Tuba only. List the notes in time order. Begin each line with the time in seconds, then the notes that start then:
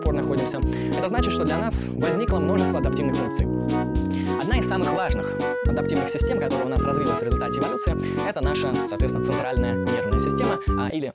0.05 B1
0.63 B1
1.18 E2
1.73 B1
2.28 F#2
2.84 C2
3.39 B1
3.95 F#2
4.53 B1
5.09 G1
5.65 F#1
6.21 F#1
6.76 E1
7.31 B1
7.87 F#1
8.43 F#1
9.00 B1
9.57 F#2
10.12 C#2
10.68 G2